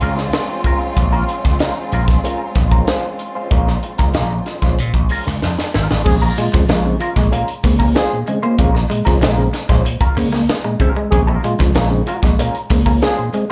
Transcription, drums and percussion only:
0.01 closed hi-hat
0.18 snare
0.33 snare, closed hi-hat
0.64 kick, closed hi-hat
0.97 kick, closed hi-hat
1.29 closed hi-hat
1.45 kick, snare
1.59 snare, closed hi-hat
1.92 closed hi-hat
2.08 kick, snare
2.25 closed hi-hat
2.55 kick, snare, closed hi-hat
2.71 kick
2.87 snare, closed hi-hat
3.19 closed hi-hat
3.51 kick, closed hi-hat
3.67 snare
3.83 closed hi-hat
3.98 kick, snare, closed hi-hat
4.14 snare, closed hi-hat
4.46 snare, closed hi-hat
4.62 kick, snare
4.79 closed hi-hat
4.94 kick, closed hi-hat
5.09 open hi-hat
5.27 snare
5.42 snare
5.59 snare
5.74 snare
5.91 snare
6.06 kick, crash
6.38 closed hi-hat
6.54 kick, snare, closed hi-hat
6.69 snare, closed hi-hat
7.01 closed hi-hat
7.16 kick, snare
7.33 closed hi-hat
7.48 closed hi-hat
7.64 kick, snare, open hi-hat
7.80 kick
7.96 snare, closed hi-hat
8.27 closed hi-hat
8.58 kick, closed hi-hat
8.75 snare
8.91 closed hi-hat
9.07 kick, snare, closed hi-hat
9.22 snare, closed hi-hat
9.54 snare, closed hi-hat
9.69 kick, snare
9.86 closed hi-hat
10.01 kick, closed hi-hat
10.17 open hi-hat
10.34 snare
10.49 snare, closed hi-hat
10.80 kick, closed hi-hat
11.12 kick, closed hi-hat
11.44 closed hi-hat
11.60 kick, snare, closed hi-hat
11.75 snare, closed hi-hat
12.07 closed hi-hat
12.23 kick, snare
12.39 closed hi-hat
12.55 closed hi-hat
12.70 kick, snare, open hi-hat
12.86 kick
13.02 snare, closed hi-hat
13.34 closed hi-hat

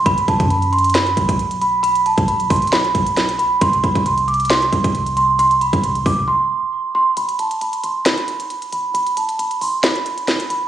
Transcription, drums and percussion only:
0.06 kick, closed hi-hat
0.18 closed hi-hat
0.28 kick, closed hi-hat
0.40 kick, closed hi-hat
0.50 closed hi-hat
0.62 closed hi-hat
0.73 closed hi-hat
0.79 closed hi-hat
0.84 closed hi-hat
0.90 closed hi-hat
0.95 snare, closed hi-hat
1.07 closed hi-hat
1.17 kick, closed hi-hat
1.29 kick, closed hi-hat
1.39 closed hi-hat
1.51 closed hi-hat
1.61 closed hi-hat
1.84 closed hi-hat
1.95 closed hi-hat
2.06 closed hi-hat
2.18 kick, closed hi-hat
2.28 closed hi-hat
2.40 closed hi-hat
2.50 kick, closed hi-hat, open hi-hat
2.56 closed hi-hat
2.62 closed hi-hat
2.67 closed hi-hat
2.73 snare, closed hi-hat
2.84 closed hi-hat
2.95 kick, closed hi-hat
3.07 closed hi-hat
3.17 snare, closed hi-hat
3.29 closed hi-hat
3.39 closed hi-hat
3.61 kick, closed hi-hat
3.73 closed hi-hat
3.84 kick, closed hi-hat
3.95 kick, closed hi-hat
4.06 closed hi-hat
4.18 closed hi-hat
4.28 closed hi-hat
4.34 closed hi-hat
4.40 closed hi-hat
4.45 closed hi-hat
4.50 snare, closed hi-hat
4.62 closed hi-hat
4.72 kick, closed hi-hat
4.84 kick, closed hi-hat
4.95 closed hi-hat
5.06 closed hi-hat
5.17 closed hi-hat
5.39 closed hi-hat
5.51 closed hi-hat
5.61 closed hi-hat
5.73 kick, closed hi-hat
5.84 closed hi-hat
5.95 closed hi-hat
6.06 kick, open hi-hat
7.17 closed hi-hat
7.29 closed hi-hat
7.39 closed hi-hat
7.51 closed hi-hat
7.61 closed hi-hat
7.73 closed hi-hat
7.84 closed hi-hat
8.06 snare, closed hi-hat
8.18 closed hi-hat
8.28 closed hi-hat
8.40 closed hi-hat
8.50 closed hi-hat
8.62 closed hi-hat
8.73 closed hi-hat
8.95 closed hi-hat
9.07 closed hi-hat
9.17 closed hi-hat
9.29 closed hi-hat
9.39 closed hi-hat
9.51 closed hi-hat
9.61 open hi-hat
9.84 snare, closed hi-hat
9.95 closed hi-hat
10.06 closed hi-hat
10.18 closed hi-hat
10.28 snare, closed hi-hat
10.40 closed hi-hat
10.50 closed hi-hat

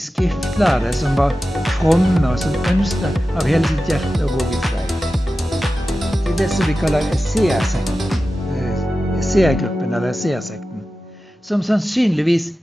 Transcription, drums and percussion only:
0.18 kick
0.31 cross-stick
0.43 closed hi-hat, ride
0.68 kick, cross-stick, clap
0.92 cross-stick, closed hi-hat, ride
1.17 kick
1.30 cross-stick
1.42 closed hi-hat, ride
1.55 cross-stick
1.67 kick, clap
1.92 cross-stick, closed hi-hat, ride
2.16 kick, cross-stick
2.41 closed hi-hat, ride
2.54 cross-stick
2.66 kick, clap
2.79 cross-stick
2.91 closed hi-hat, ride
3.16 kick, cross-stick
3.40 cross-stick, closed hi-hat, ride
3.65 kick, clap
3.78 cross-stick
3.90 closed hi-hat, ride
4.03 cross-stick
4.15 kick, tambourine
4.28 tambourine
4.40 cross-stick, closed hi-hat, ride
4.52 tambourine
4.64 kick, cross-stick, clap, tambourine
4.77 tambourine
4.89 closed hi-hat, ride
5.02 cross-stick, tambourine
5.13 kick, tambourine
5.27 cross-stick, tambourine
5.39 closed hi-hat, ride
5.52 tambourine
5.63 kick, cross-stick, clap, tambourine
5.76 tambourine
5.88 cross-stick, closed hi-hat, ride
6.01 tambourine
6.13 kick, tambourine
6.26 cross-stick, tambourine
6.38 closed hi-hat, ride
6.51 cross-stick, tambourine
6.63 kick, clap, tambourine
6.76 tambourine
6.87 cross-stick, closed hi-hat, ride
7.01 tambourine
7.12 kick, cross-stick, tambourine
7.26 tambourine
7.37 closed hi-hat, ride
7.50 cross-stick, tambourine
7.62 kick, clap, tambourine
7.74 cross-stick, tambourine
7.87 closed hi-hat, ride
8.00 tambourine
8.11 kick, snare, clap

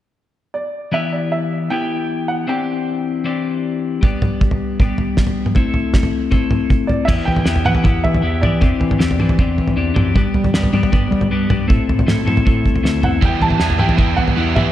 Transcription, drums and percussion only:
4.03 kick, floor tom
4.22 floor tom, mid tom
4.41 kick
4.51 floor tom
4.80 kick, floor tom
4.98 floor tom
5.17 kick, snare
5.27 floor tom
5.46 mid tom
5.55 kick, floor tom
5.74 floor tom
5.94 kick, snare
6.03 floor tom
6.32 kick, floor tom
6.51 floor tom, mid tom
6.70 kick, high tom
6.89 floor tom
7.08 kick, floor tom, crash
7.28 floor tom
7.36 floor tom
7.46 snare
7.56 floor tom
7.65 mid tom
7.75 floor tom
7.84 kick, floor tom
8.05 floor tom
8.14 floor tom
8.43 floor tom, mid tom
8.61 kick, floor tom
8.81 floor tom
8.91 floor tom
9.00 snare
9.11 floor tom
9.20 mid tom
9.29 floor tom
9.39 kick, floor tom
9.58 floor tom
9.68 floor tom
9.96 floor tom, mid tom
10.15 kick, floor tom
10.34 floor tom
10.44 floor tom
10.54 snare
10.63 floor tom
10.74 mid tom
10.83 floor tom
10.93 kick, floor tom
11.12 floor tom
11.21 floor tom
11.50 floor tom, mid tom
11.70 kick, floor tom
11.89 floor tom
11.99 floor tom
12.08 snare, mid tom
12.28 mid tom
12.37 floor tom
12.47 kick, floor tom
12.66 kick
12.76 floor tom
12.85 snare
13.03 floor tom
13.22 kick, floor tom
13.42 floor tom
13.50 floor tom
13.60 snare
13.70 floor tom
13.79 mid tom
13.89 floor tom
13.98 kick, floor tom
14.18 floor tom
14.28 floor tom
14.56 floor tom, mid tom

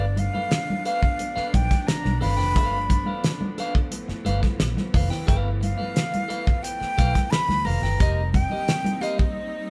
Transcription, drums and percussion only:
0.17 closed hi-hat, muted conga, high conga
0.35 high conga
0.51 snare, closed hi-hat, muted conga
0.70 high conga
0.85 closed hi-hat
1.03 kick
1.19 closed hi-hat, muted conga
1.37 snare
1.54 kick, closed hi-hat, muted conga, high conga
1.71 kick, snare, closed hi-hat, high conga
1.88 snare, closed hi-hat, muted conga
2.05 snare, high conga
2.21 open hi-hat, low conga
2.38 snare, low conga
2.54 kick, closed hi-hat, muted conga
2.89 kick, closed hi-hat, high conga
3.06 high conga
3.24 snare, closed hi-hat
3.41 high conga
3.58 closed hi-hat, muted conga
3.75 kick
3.91 closed hi-hat, muted conga
4.09 snare
4.25 closed hi-hat, muted conga, high conga
4.43 kick, snare, high conga
4.60 snare, closed hi-hat, muted conga
4.77 snare, high conga
4.94 kick, open hi-hat, muted conga, low conga
5.11 snare, low conga
5.28 kick, closed hi-hat
5.63 closed hi-hat, muted conga, high conga
5.80 high conga
5.96 snare, closed hi-hat, muted conga
6.14 closed hi-hat, high conga
6.30 closed hi-hat, muted conga
6.47 kick
6.64 closed hi-hat
6.82 snare
6.98 kick, closed hi-hat, high conga
7.15 kick, snare, closed hi-hat, high conga
7.32 snare, closed hi-hat, muted conga
7.49 snare, high conga
7.65 open hi-hat, muted conga, low conga
7.82 snare, low conga
8.00 kick, closed hi-hat
8.33 kick, closed hi-hat, muted conga, high conga
8.50 high conga
8.68 snare, closed hi-hat
8.85 closed hi-hat, high conga
9.01 closed hi-hat, muted conga
9.19 kick

